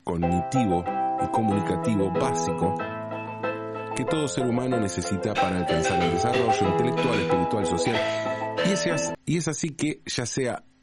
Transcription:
0.22 C3 E4 G4 C5 E5 G5
0.54 E4 C5 E5 G5
0.70 E4 C5 G5
0.86 G3 C4 E4 G4 C5 E5 G5
1.18 E4 C5 E5 G5
1.34 E4 C5 G5
1.50 E3 E4 G#4 B4 E5 G#5
1.82 E4 B4 E5 G#5
1.99 E4 B4 G#5
2.14 B3 E4 G#4 B4 E5 G#5
2.47 E4 B4 E5 G#5
2.62 E4 B4 G#5
2.79 A2 E4 A4 C5 E5 A5
3.11 E4 A4 E5 A5
3.27 E4 A4 A5
3.43 C4 E4 A4 C5 E5 A5
3.74 E4 A4 E5 A5
3.91 E4 A4 A5
4.07 F2 A4 C5 F5
4.39 A4 C5 F5
4.55 C5 F5
4.71 C4 F4 A4 C5 F5
5.03 A4 C5 F5
5.19 C5 F5
5.36 C3 E4 G4 C5 E5 G5
5.67 C4 E4 G4 C5 D5 E5 G5
5.84 E4 C5 G5
6.00 G2 E4 G4 A4 C5 E5 G5
6.32 C4 E4 G4 C5 E5 G5
6.48 E4 G#4 C5 G5
6.64 E3 E4 G#4 B4 E5 G#5
6.96 B3 E4 G#4 B4 E5 G#5
7.12 E4 B4
7.28 B2 E4 G#4 B4 E5 G#5
7.61 B3 E4 G#4 B4 E5 G#5
7.78 E4 B4 G#5
7.86 G5
7.92 A2 E4 A4 C5 E5 A5
8.24 C4 E4 A4 E5 A5
8.41 E4 A4 A5
8.57 E2 E4 A4 C5 D5 E5 A5
8.89 C4 E4 A4 E5 A5
9.06 E4 A4 A5

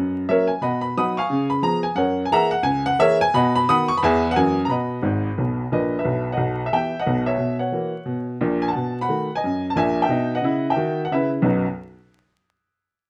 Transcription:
Already playing: F#2 B4 D#5 F#5
0.29 F#3 A#3 C#4 A#4 C#5 E5
0.47 G#5
0.61 B2 D#5 F#5 B5
0.81 B5
0.97 F#3 B3 D#4 F#5 B5 D#6
1.17 F5 G#5 C#6
1.30 C#3
1.50 B5
1.62 F3 B3 G#4 A#5
1.83 G#5
1.95 F#2 A#4 C#5 F#5
2.25 G#5
2.31 E3 A#3 G#4 E5 F#5 A#5
2.51 F#5
2.63 C#2 G#5
2.86 F#5
2.99 E3 A#3 G#4 A#4 C#5 E5
3.21 G#5
3.34 B2 D#5 F#5 B5
3.56 B5
3.69 D#3 B3 F#4 F#5 B5 D#6
3.88 C#6
3.98 B5
4.03 E2 E3 B3 G#4 B4 E5 G#5
4.31 F#5
4.36 F#2 E3 A#3 F#4 G#5
4.65 B2 A#5
4.70 D#5 F#5 B5
5.02 G#1 G#2
5.38 B1 B2
5.72 A#1 A#2 B4 D#5
5.99 B4 E5
6.05 B1 B2
6.32 D#5 F#5
6.37 B1 B2
6.66 E5
6.72 E3 B3 G4 E5 G5
6.99 D#5 F#5
7.06 B1 B2
7.26 C#5 E5
7.38 B2
7.59 C#5 F#5
7.72 E3 A#3 F#4
8.06 B2
8.41 A#1 A#2
8.62 G#5
8.68 F#5 A5
8.75 B2
9.01 F#5 B5
9.08 D#3 A3 F#4
9.35 D#5 G#5
9.44 F#2
9.70 A5
9.76 A#1 A#2 E5 G#5
10.02 E5 G5
10.08 B2 D#4
10.35 D#5 F#5
10.41 C#3 E4
10.70 E5 G5
10.76 D#3 F#4
11.05 F#5
11.11 C#3 E4 B4 E5
11.42 B1 F#2 F#3 B3 D#4 F#4 B4

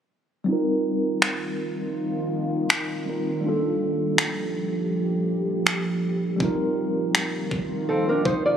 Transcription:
0.44 D#3 G3 A#3 C4 D#4 F4
0.50 F4 A#4
1.22 finger snap
2.70 finger snap
3.05 G3 C4 D#4 F4
3.09 A#4
3.40 G3 A3
3.44 F3 D4 F4 G4
3.49 A#3 A4
4.18 finger snap
5.67 finger snap
6.36 D#3 G3 C4 F4, kick
6.40 D#4 F4
6.45 A#4
7.15 finger snap
7.51 kick
7.89 C4 A4
8.09 D4 A#4
8.25 D#4 C5, kick
8.46 F4 D5

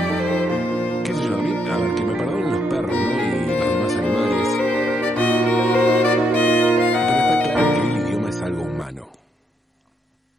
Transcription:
Already playing: F2 G4 D5
0.09 F3 D#4 A4
0.19 C5
0.29 F3 D#4 A4
0.48 A#2 F4 C5
0.69 F3 D4 A#4
0.90 F3 D4 A#4
1.10 F3 D4 D#4 A#4
1.30 F3 D4 A#4
1.40 D4
1.50 F3 D4 A#4
1.70 F2 F4
1.90 F3 D4 A#4
2.10 F3 D4 A#4
2.14 G4
2.29 F3 D4 F4 A#4
2.49 F3 D4 A#4
2.61 D#4
2.70 F3 D4 A#4
2.89 A#2 G4 A#4
3.04 D4
3.18 G#4 A#4
3.32 C5
3.47 F4 A#4 C5
3.61 D4
3.75 A#4
3.89 D4 D5
4.03 A#3 G#4 C5
4.17 D4
4.31 A#4
4.46 C5
4.59 G4 A#4 C5
4.74 D4
4.88 A#4
5.02 D4 D5
5.16 A#2 F#4 D#5
5.31 D#4
5.45 A#4
5.59 C5
5.74 A#4 C5
5.88 D#4
6.03 A#4 D5
6.17 D#4
6.32 A#3 F4 D#5
6.47 D#4
6.63 A#4
6.77 C5 F5
6.92 D#4 A#4 F#5
7.08 D#4
7.24 A#4
7.40 D#4 D#5
7.55 A#2 D3 F3 A#3 D4 A#4 D5

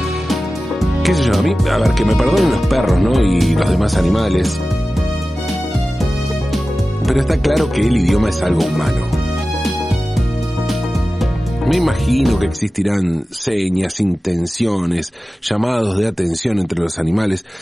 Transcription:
Already playing: D#2 A#2 C#3 F#3 A#3 C#4 D#4 F#4 A#4 C#5
0.03 C#4 F#4 A#4, closed hi-hat, tambourine
0.29 F#3 C#4 D#4 F#4 A#4 D#5, snare, closed hi-hat, tambourine
0.44 closed hi-hat
0.55 C#4 F#4 A#4, closed hi-hat, tambourine
0.70 C#4 D#4 F#4 A#4 C#5
0.81 D#2 D#3 F#3 C#4 F#4 A#4, kick, closed hi-hat, tambourine
1.07 C#4 D#4 F#4 A#4 C#5, closed hi-hat
1.33 F#2 F#3 C#4 F#4 A#4, snare, closed hi-hat, tambourine
1.48 C#4 D#4 F#4 A#4 C#5
1.59 G#1 C#4 D#4 F#4 A#4, kick, open hi-hat, tambourine
1.85 A#1 A#2 D#3 F3 A#3 D#4 F4 A#4 D#5, kick, closed hi-hat, tambourine
2.00 closed hi-hat
2.10 A#3 D#4 F4 A#4, kick, closed hi-hat, tambourine
2.36 A#3 D#4 F4 A#4 C#5, snare, closed hi-hat, tambourine
2.52 closed hi-hat
2.62 A#3 D#4 F4 A#4, kick, closed hi-hat, tambourine
2.78 A#3 D#4 F4 A#4 D#5
2.88 A#1 A#2 D#3 A#3 D#4 F4 A#4, kick, closed hi-hat, tambourine
3.14 A#3 D#4 F4 A#4 C#5, kick, closed hi-hat
3.40 G#1 A#3 D#4 F4 A#4, snare, closed hi-hat, tambourine
3.56 A#3 D#4 F4 A#4 D#5
3.65 C#2 A#3 D#4 F4 A#4, snare, open hi-hat, tambourine
3.92 D#2 A#2 C#3 D#3 F#3 A#3 C#4 D#4 F#4 A#4 C#5, kick, closed hi-hat, crash, tambourine
4.18 C#4 D#4 A#4, closed hi-hat, tambourine
4.33 D#2 D#4 F#4 A#4 C#5
4.43 F#3 C#4 D#4 A#4 D#5, snare, closed hi-hat, tambourine
4.59 D#4 F#4 A#4 C#5, closed hi-hat
4.69 A#1 C#4 D#4 A#4, kick, closed hi-hat, tambourine
4.95 D#2 D#3 F#3 C#4 D#4 F#4 A#4 C#5 D#5, kick, closed hi-hat, tambourine
5.21 C#4 D#4 A#4, closed hi-hat, tambourine
5.37 D#4 F#4 A#4 D#5 F#5
5.48 F#3 C#4 D#4 A#4, snare, closed hi-hat, tambourine
5.64 D#4 F#4 A#4 D#5
5.74 B1 C#4 D#4 A#4 F5, kick, closed hi-hat, tambourine
6.00 C#2 G#2 C#3 G#3 B3 F#4 G#4 B4 C#5 D#5, kick, closed hi-hat, tambourine
6.26 B3 F#4 G#4, closed hi-hat, tambourine
6.41 C#2 F#4 G#4 B4 C#5
6.51 G#3 B3 F#4 G#4 C#5, snare, closed hi-hat, tambourine
6.66 F#4 G#4 B4 C#5, closed hi-hat
6.78 G#1 B3 F#4 G#4, kick, closed hi-hat, tambourine
7.04 C#2 C#3 G#3 B3 F#4 G#4 B4 D#5, kick, closed hi-hat
7.30 B3 F#4 G#4, kick, closed hi-hat, tambourine
7.45 F#4 G#4 B4 C#5
7.56 G#3 B3 F#4 G#4, snare, closed hi-hat, tambourine
7.70 F#4 G#4 B4 C#5
7.82 C#2 B3 F#4 G#4, closed hi-hat, tambourine
8.08 D#2 A#2 D#3 F#3 A#3 C#4 D#4 F#4 A#4 C#5, kick, closed hi-hat, tambourine
8.34 C#4 F#4 A#4, closed hi-hat, tambourine
8.49 D#2 D#4 F#4 A#4 D#5
8.60 A#3 C#4 F#4 A#4 D#5, snare, closed hi-hat, tambourine
8.75 D#4 F#4 A#4 D#5, closed hi-hat
8.86 A#1 C#4 F#4 A#4, kick, closed hi-hat, tambourine
9.12 D#2 D#3 A#3 C#4 D#4 F#4 A#4 D#5, kick, closed hi-hat
9.38 C#4 F#4 A#4 G#5, closed hi-hat, tambourine
9.53 D#4 F#4 A#4 C#5
9.64 A#3 C#4 F#4 A#4, snare, closed hi-hat, tambourine
9.80 D#4 F#4 A#4 D#5
9.90 G#1 C#4 F#4 A#4 F#5, kick, closed hi-hat, tambourine
10.16 A#1 A#2 D#3 F3 A#3 D#4 F4 A#4 D#5, kick, closed hi-hat, tambourine
10.42 A#3 D#4 F4 A#4, closed hi-hat, tambourine
10.57 A#1 D#4 F4 A#4 D#5
10.68 A#3 D#4 F4 A#4, snare, closed hi-hat, tambourine
10.83 D#4 F4 A#4 D#5, closed hi-hat
10.94 F2 A#3 D#4 F4 A#4, kick, closed hi-hat, tambourine
11.21 A#1 A#2 D#3 A#3 D#4 F4 A#4 C#5, kick, snare, closed hi-hat, tambourine
11.46 A#3 D#4 F4 A#4, closed hi-hat, high tom, tambourine
11.61 D#4 F4 A#4 D#5
11.73 A#3 D#4 F4 A#4, closed hi-hat, mid tom, tambourine
11.87 D#4 F4 A#4 C#5, mid tom
11.98 C#2 A#3 D#4 F4 A#4, floor tom, open hi-hat, tambourine
12.14 floor tom
12.25 D#2 C#3 D#3 F#3 A#3 C#4 D#4 F#4 A#4 C#5, kick, snare, tambourine

